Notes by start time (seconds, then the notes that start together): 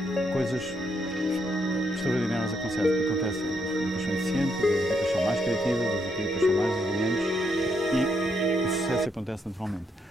Already playing: F#3 C#4 D#4 G#4 A#6
0.16 C#5
0.33 B4
2.48 A#4
2.84 A#4
3.17 C#5
4.63 G#4
4.91 C#5
5.07 E4
5.18 D#5
5.86 G#4
6.35 D#5
6.42 F#4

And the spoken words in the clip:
coisas extraordinárias acontecem. As equipas são eficientes, as equipas são mais criativas, as equipas são mais resilientes e o sucesso acontece naturalmente.